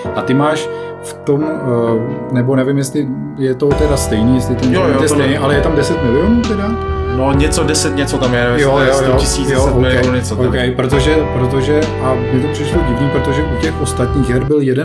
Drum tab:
CC |----------------|x---------------|----------------|----------------|
SD |----------------|----o-------o---|----o-------o---|----o-------o---|
FT |----------------|o-------o--o--o-|o-------o--o--o-|o-------o--o--o-|
BD |----------------|o-------o-------|o-------o-o-----|o-------o-------|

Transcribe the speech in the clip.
A ty máš v tom, eh, nebo nevím, jestli je to teda stejný, jestli ten Jo, jo, jo, je stejný, ale je tam 10 milionů teda? No něco deset, něco tam je, nevím, jestli to je 100 tisíc, 10 okay, milionů, něco tam. okay, protože, protože, a mně to přišlo divný, protože u těch ostatních her byl 1